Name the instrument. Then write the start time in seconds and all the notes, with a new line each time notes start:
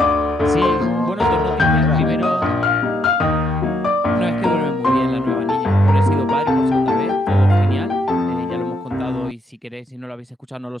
upright piano
0.00 D2 D3 D5 D6
0.39 D2 D3
0.62 C5 C6
0.80 F3 A#3 F4
1.20 D2 D3 A#4 A#5
1.60 D#2 D#3 G5 G6
2.00 G3 A#3 D#4
2.23 D#5 D#6
2.42 A#1 A#2
2.63 F5 F6
2.83 G3 A#3 D#4
3.04 F5 F6
3.20 D#2 D#3 D#5 D#6
3.62 F#3 A#3 D#4
3.85 D5 D6
4.04 A#1 A#2
4.44 F#3 A#3 D#4 A#4 A#5
4.85 C2 C3 C5 C6
5.27 G3 A#3 E4
5.49 A4 A5
5.65 G1 G2
5.88 A#4 A#5
6.06 G3 A#3 E4
6.29 A#4 A#5
6.47 C2 C3 A4 A5
6.71 G4 G5
6.87 G3 A#3 E4 A4 A5
7.09 G4 G5
7.27 G1 G2
7.50 F4 F5
7.68 G3 A#3 E4
7.90 G4 G5
8.08 F2 F3 A4 A5
8.49 F3 C4 F4
8.90 C2 C3